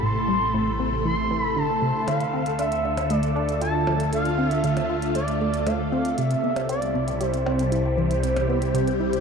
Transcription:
Already playing: analog synth bass A1, string machine C3 A3 E4 A4
0.03 synth arpeggio sound A2, analog synth lead C6
0.28 synth arpeggio sound G3
0.54 synth arpeggio sound A2
0.80 synth arpeggio sound C4
1.05 synth arpeggio sound E3, analog synth lead C6
1.31 synth arpeggio sound E3
1.41 analog synth lead B5
1.56 synth arpeggio sound D3, analog synth lead A5
1.82 synth arpeggio sound C3
2.08 analog synth bass D2, synth arpeggio sound D3, string machine D3, analog synth lead F5, closed hi-hat, percussion blips
2.21 closed hi-hat
2.33 synth arpeggio sound C4
2.46 closed hi-hat
2.59 synth arpeggio sound D4, analog synth lead E5, closed hi-hat
2.72 closed hi-hat
2.85 synth arpeggio sound D3
2.97 closed hi-hat, percussion blips
3.10 synth arpeggio sound A3, analog synth lead D5, closed hi-hat
3.23 closed hi-hat
3.36 synth arpeggio sound D4
3.49 closed hi-hat
3.61 synth arpeggio sound F4, analog synth lead A5, closed hi-hat
3.71 string machine F4
3.87 synth arpeggio sound F3, percussion blips
4.00 closed hi-hat
4.13 synth arpeggio sound D3, analog synth lead F5, closed hi-hat
4.25 closed hi-hat
4.38 synth arpeggio sound C4
4.48 analog synth lead E5, closed hi-hat
4.64 synth arpeggio sound D3, analog synth lead E5, closed hi-hat
4.77 closed hi-hat, percussion blips
4.90 synth arpeggio sound F4
5.02 closed hi-hat
5.15 synth arpeggio sound A3, analog synth lead D5, closed hi-hat
5.28 closed hi-hat
5.41 synth arpeggio sound A3
5.54 closed hi-hat
5.67 synth arpeggio sound A3, analog synth lead F5, closed hi-hat, percussion blips
5.92 synth arpeggio sound C4
6.05 closed hi-hat
6.18 analog synth bass C2, string machine C3, synth arpeggio sound C3, analog synth lead E5, closed hi-hat
6.31 closed hi-hat
6.44 synth arpeggio sound B3
6.56 closed hi-hat, percussion blips
6.69 synth arpeggio sound C4, string machine E4, analog synth lead D5, closed hi-hat
6.77 string machine G3
6.82 closed hi-hat
6.95 synth arpeggio sound C3
7.08 closed hi-hat
7.21 synth arpeggio sound G3, analog synth lead C5, closed hi-hat
7.34 closed hi-hat
7.46 synth arpeggio sound C4, percussion blips
7.59 closed hi-hat
7.72 synth arpeggio sound E4, closed hi-hat
7.97 synth arpeggio sound E3
8.03 string machine G4
8.11 closed hi-hat
8.23 synth arpeggio sound C3, closed hi-hat
8.36 closed hi-hat, percussion blips
8.49 synth arpeggio sound B3
8.62 closed hi-hat
8.74 synth arpeggio sound C3, closed hi-hat
8.88 closed hi-hat
9.00 synth arpeggio sound E4
9.13 closed hi-hat

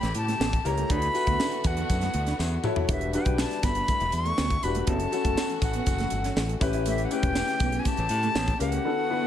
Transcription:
Already playing: string section C#3 A3 G4, grand piano E4 G4 B4 C#5, flute B5
0.03 fingered electric bass A1, snare, closed hi-hat
0.15 fingered electric bass A2, flute A5, muted clean electric guitar stroke, closed hi-hat
0.28 clean electric guitar A3, snare, closed hi-hat
0.40 fingered electric bass A1, string section C#3 A#3, clean electric guitar B3, snare, tambourine
0.53 kick, closed hi-hat
0.65 fingered electric bass C#2, grand piano E4 G4 A#4 C#5, flute A#5, muted clean electric guitar stroke, closed hi-hat, tambourine
0.77 clean electric guitar A3, closed hi-hat
0.89 fingered electric bass D2, string section D3 B3 F#4, clean electric guitar D4, grand piano E4 F#4 A4 B4, flute B5, kick, closed hi-hat
1.02 closed hi-hat
1.14 grand piano E4 F#4 A4 B4, muted clean electric guitar stroke, closed hi-hat, tambourine
1.27 fingered electric bass D2, clean electric guitar B3, kick, closed hi-hat
1.40 clean electric guitar D4, snare, tambourine
1.52 muted clean electric guitar stroke, closed hi-hat
1.64 fingered electric bass E2, flute F#5, kick, closed hi-hat, tambourine
1.77 clean electric guitar B3, closed hi-hat
1.90 fingered electric bass F#2, kick, closed hi-hat, tambourine
2.01 clean electric guitar A3, snare, closed hi-hat
2.14 fingered electric bass D2, muted clean electric guitar stroke, closed hi-hat
2.27 clean electric guitar D4, snare, closed hi-hat
2.39 fingered electric bass E2, muted clean electric guitar stroke, snare, tambourine
2.64 grand piano E4 F#4 A4 C#5, clean electric guitar E4, mid tom, tambourine
2.76 clean electric guitar E4, floor tom
2.88 fingered electric bass E1, string section D3 G3 E4, grand piano D4 F#4 G4 B4, clean electric guitar E4, flute E5, kick, closed hi-hat, tambourine
3.01 muted clean electric guitar stroke, closed hi-hat
3.13 grand piano D4 F#4 G4 B4, clean electric guitar D4, flute G5, closed hi-hat, tambourine
3.25 fingered electric bass B1, kick, closed hi-hat
3.38 flute A5, snare, tambourine
3.51 snare, closed hi-hat
3.63 fingered electric bass G1, clean electric guitar B3, flute B5, kick, snare, closed hi-hat, tambourine
3.75 clean electric guitar B3, closed hi-hat
3.88 clean electric guitar A3, kick, closed hi-hat, tambourine
4.00 fingered electric bass E1, closed hi-hat
4.12 fingered electric bass E2, flute C#6, muted clean electric guitar stroke, closed hi-hat, tambourine
4.25 clean electric guitar A3, closed hi-hat
4.38 fingered electric bass D2, clean electric guitar B3, snare, tambourine
4.50 kick, closed hi-hat
4.63 fingered electric bass E1, grand piano D4 F#4 G4 B4, flute B5, muted clean electric guitar stroke, closed hi-hat, tambourine
4.75 clean electric guitar A3, closed hi-hat
4.87 fingered electric bass F#1, string section E3 A3 F#4, clean electric guitar B3, grand piano C#4 E4 F#4 A4, flute A5, kick, closed hi-hat
5.00 closed hi-hat
5.11 grand piano C#4 E4 F#4 A4, muted clean electric guitar stroke, closed hi-hat, tambourine
5.25 fingered electric bass F#1, clean electric guitar A3, kick, closed hi-hat
5.37 clean electric guitar C#4, snare, tambourine
5.50 muted clean electric guitar stroke, closed hi-hat
5.62 fingered electric bass A1, flute F#5, kick, closed hi-hat, tambourine
5.73 clean electric guitar B3, closed hi-hat
5.86 fingered electric bass F#1, kick, closed hi-hat, tambourine
5.98 clean electric guitar A3, snare, closed hi-hat
6.10 fingered electric bass G1, muted clean electric guitar stroke, closed hi-hat, tambourine
6.24 clean electric guitar C#4, snare, closed hi-hat
6.36 fingered electric bass A1, muted clean electric guitar stroke, snare, tambourine
6.49 closed hi-hat
6.60 fingered electric bass A1, string section C#3 G4, grand piano C#4 E4 G4 B4, clean electric guitar E4, kick, closed hi-hat, tambourine
6.73 clean electric guitar E4, closed hi-hat
6.86 clean electric guitar A3, flute E5, closed hi-hat, tambourine
6.98 muted clean electric guitar stroke, closed hi-hat
7.05 flute F#5
7.11 grand piano C#4 E4 G4 B4, clean electric guitar C#4, flute G5, closed hi-hat, tambourine
7.23 fingered electric bass E1, kick, closed hi-hat
7.35 muted clean electric guitar stroke, snare, tambourine
7.48 snare, closed hi-hat
7.60 fingered electric bass B1, clean electric guitar B3, kick, closed hi-hat, tambourine
7.72 clean electric guitar B3, closed hi-hat
7.79 flute G#5
7.85 clean electric guitar A3, flute A5, kick, closed hi-hat, tambourine
7.97 fingered electric bass A1, closed hi-hat
8.09 fingered electric bass A2, muted clean electric guitar stroke, closed hi-hat, tambourine
8.23 clean electric guitar A3, closed hi-hat
8.35 fingered electric bass A1, string section A#3, clean electric guitar B3, snare, tambourine
8.48 kick, closed hi-hat
8.59 fingered electric bass C#2, grand piano C#4 E4 G4 A#4, flute F#5, muted clean electric guitar stroke, closed hi-hat, tambourine
8.72 clean electric guitar A3, closed hi-hat
8.84 grand piano D3 B3 E4 F#4 A4, string section D3 B3 F#4, clean electric guitar D4
9.10 grand piano D3 B3 E4 F#4 B4, muted clean electric guitar stroke
9.22 clean electric guitar B3

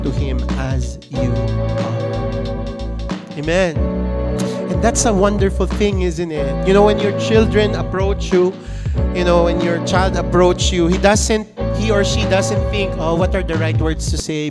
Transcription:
Already playing: sub bass A1, string section B2 F#3 A3 D4 C#5
0.06 closed hi-hat
0.17 sub bass B1, kick, closed hi-hat
0.39 closed hi-hat
0.50 snare, clap, closed hi-hat
0.70 kick, closed hi-hat
0.83 closed hi-hat
1.02 closed hi-hat
1.14 sub bass A1, string section A2 E3 B3 G4 C#5, closed hi-hat
1.36 closed hi-hat
1.48 closed hi-hat
1.69 closed hi-hat
1.79 snare, clap, closed hi-hat
2.00 closed hi-hat
2.13 sub bass G1, closed hi-hat
2.32 closed hi-hat
2.45 closed hi-hat
2.67 closed hi-hat
2.79 sub bass A1, closed hi-hat
2.99 closed hi-hat
3.10 snare, clap, closed hi-hat
3.30 snare, closed hi-hat
3.43 sub bass G1, closed hi-hat
3.63 closed hi-hat
3.74 sub bass B1, string section B2 F#3 A3 D4 C#5, kick
4.40 snare, clap
4.74 sub bass A1, kick
5.39 sub bass B1, kick
5.71 snare, clap
5.92 kick
6.35 sub bass A1, string section A2 E3 B3 G4 C#5
7.01 snare, clap
7.35 sub bass G1, kick
8.00 sub bass A1, kick
8.32 snare, clap
8.52 snare
8.66 sub bass G1
8.86 kick
8.95 sub bass B1, string section B2 F#3 A3 D4 C#5, kick
9.62 snare, clap
9.96 sub bass A1, kick
10.61 sub bass B1, kick
10.93 snare, clap
11.14 kick
11.57 sub bass A1, string section A2 E3 B3 G4 C#5
12.12 kick
12.22 snare, clap
12.57 sub bass G1, kick
13.22 sub bass A1, kick
13.54 sub bass A2, snare, clap
13.74 kick, snare
13.88 sub bass A1
14.07 kick

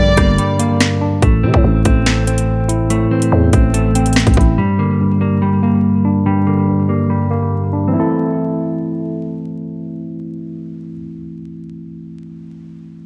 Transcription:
Already playing: 808-style bass A#1, tine electric piano G2 D3 G3 A#3 D4, clean electric guitar G3 A#3, violin section D5
0.17 808-style bass G1, tine electric piano G3, clean electric guitar A#3, kick, cross-stick, closed hi-hat
0.38 clean electric guitar G3, closed hi-hat
0.59 tine electric piano A#3, clean electric guitar A#3, closed hi-hat
0.80 snare, closed hi-hat
1.01 tine electric piano D4
1.22 808-style bass A1, tine electric piano A2, clean electric guitar A3, kick, closed hi-hat
1.43 808-style bass C3, tine electric piano E3, clean electric guitar C4
1.54 808-style bass A2, kick
1.64 808-style bass A1, tine electric piano A2
1.85 808-style bass A1, tine electric piano A3, clean electric guitar C4, kick, closed hi-hat
2.06 clean electric guitar A3, snare, closed hi-hat
2.27 clean electric guitar C4, tine electric piano C4, closed hi-hat
2.38 closed hi-hat
2.69 tine electric piano E4, closed hi-hat
2.90 tine electric piano A2, clean electric guitar A3, closed hi-hat
3.11 tine electric piano E3, clean electric guitar C4
3.22 closed hi-hat
3.32 808-style bass E2, tine electric piano A2
3.53 808-style bass A1, tine electric piano A3, clean electric guitar C4, kick, closed hi-hat
3.74 clean electric guitar A3, closed hi-hat
3.95 clean electric guitar C4, tine electric piano C4, closed hi-hat
4.06 closed hi-hat
4.13 snare, closed hi-hat
4.20 closed hi-hat
4.27 808-style bass A1, kick, closed hi-hat
4.34 808-style bass A1, tine electric piano E4, kick, closed hi-hat
4.41 closed hi-hat
4.58 tine electric piano G2, clean electric guitar G3
4.78 tine electric piano D3, clean electric guitar A#3
5.00 tine electric piano G2
5.21 tine electric piano G3, clean electric guitar A#3
5.42 clean electric guitar G3
5.62 tine electric piano A#3, clean electric guitar A#3
6.05 tine electric piano D4
6.26 tine electric piano G2, clean electric guitar G3
6.47 tine electric piano D3, clean electric guitar A#3
6.67 tine electric piano G2
6.89 tine electric piano G3, clean electric guitar A#3
7.10 clean electric guitar G3
7.30 tine electric piano A#3, clean electric guitar A#3
7.73 tine electric piano D4
7.88 tine electric piano E3 A3, clean electric guitar C4
7.94 tine electric piano C4, clean electric guitar E4
8.00 tine electric piano E4, clean electric guitar A4

